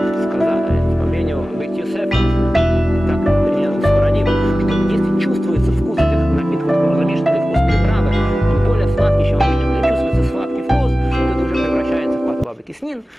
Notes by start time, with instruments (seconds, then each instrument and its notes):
Already playing: vibraphone G3 B3 D4 E4 F#4 A4, upright piano D4, analog synth pad E4 D5 E5
0.40 upright piano E4
0.70 fingered electric bass E1
2.11 fingered electric bass B1, vibraphone G3 B3 D4 E4 G4
2.54 fingered electric bass E1, analog synth pad E3 G3 D4, vibraphone G3 B3 D4 E4 F#4, upright piano E5
3.26 fingered electric bass G1, upright piano D5
3.84 fingered electric bass G1, upright piano D5
4.25 vibraphone G3 B3 D4 E4 G4, upright piano B4
4.68 vibraphone G3 B3 D4 E4 F#4
5.56 fingered electric bass B1
5.97 fingered electric bass D2, analog synth pad D3 F3 C4 E4, vibraphone F3 C4 D4 E4 A4, upright piano E5
6.69 upright piano D5
7.26 upright piano E5
7.54 fingered electric bass C2, upright piano F5
7.68 fingered electric bass G1, vibraphone G#3 D4 F4 G4 B4, analog synth pad G#3 G4 B4
8.11 vibraphone G#3 D4 F4 G4 B4
8.41 fingered electric bass G#1
8.56 fingered electric bass G1
8.98 fingered electric bass G1, upright piano D5
9.40 fingered electric bass C2, vibraphone C4 D4 E4 G4 B4, upright piano G5
9.83 upright piano E5
10.13 fingered electric bass B1
10.69 fingered electric bass B1, upright piano G5
11.12 vibraphone C4 D4 E4 G4 C5
11.54 vibraphone C4 D4 E4 G4 D5